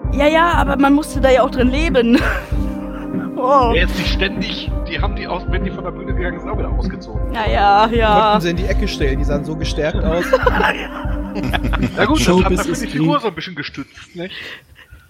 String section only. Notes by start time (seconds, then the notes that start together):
0.04 G3 C4 D4 D#4
0.51 G3 C4 D4 D#4
0.96 G3 C4 D4 D#4
2.50 G3 C4 D4 D#4
3.00 D3 G3 C4 D#4
3.44 G3 C4 D4 D#4
4.98 D#3 G#3 C4 F4
5.45 D#3 G#3 C4 F4
5.91 D#3 G#3 C4 F4
7.45 D#3 G#3 C4 F4
7.95 D#3 G#3 C4 F4
8.38 D#3 G#3 C4 F4
9.94 G3 C4 D4 D#4
10.40 G3 C4 D4 D#4
10.85 G3 C4 D4 D#4
12.40 G3 C4 D4 D#4
12.89 D3 G3 C4